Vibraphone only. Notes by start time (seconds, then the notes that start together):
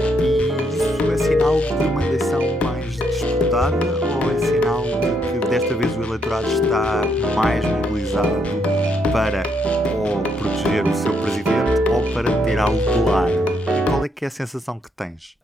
0.01 A4
1.02 G#4
1.23 A#4
1.63 D5
1.82 C5
2.02 A#4
2.42 C5
2.98 A#4
3.02 B4
3.24 B4
4.24 G#4
4.44 A4
4.84 D5
5.04 C5
5.23 B4
5.63 C5
6.24 A4
6.44 G4
7.86 C5
8.06 B4
8.26 A4
8.46 B4
8.64 D5
8.85 E5
9.25 C5
9.45 D5
9.66 D5
9.86 C5
11.67 A4
12.28 D5
12.48 C5
12.69 B4
13.08 A4